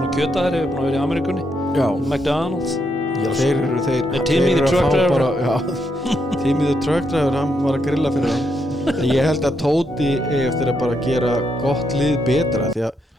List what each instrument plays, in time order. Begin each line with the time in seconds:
Already playing: tuba F1, trombone C#3, trombone section B3, french horn section C#4, flugelhorn F4
0.18 flugelhorn F#4
0.61 tuba F#1, french horn section C#4, flugelhorn G4
1.47 trombone section A3, flugelhorn A4
2.35 tuba G1, trombone B2, trombone section B3, french horn section E4, flugelhorn G4
3.67 flugelhorn A4
4.12 french horn section F4, flugelhorn B4
5.05 flugelhorn E4
6.01 tuba F#1, trombone C#3, french horn section C#4, flugelhorn G4
6.99 trombone C#3, flugelhorn F#4
8.42 trombone D3
8.90 trombone E3, trombone section A#3
9.56 trombone D3
9.85 tuba B1, trombone D3, trombone section F#3, french horn section B3, flugelhorn F#5
10.30 trombone section E3
10.74 trombone E3, trombone section F#3, flugelhorn D5
11.20 trombone F#3
11.63 trombone E3, flugelhorn C#5
12.09 trombone D3
12.53 trombone section F#3, french horn section A3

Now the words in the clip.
svona kjötaðar hefur búin að vera í Amerikunni, McDonald's já, þeir eru þeir, Með Timmy the truck driver. Timmy the truck driver hann var að grilla fyrir hann. Ég held að Tóti eftir að bara gera gott lið betra því að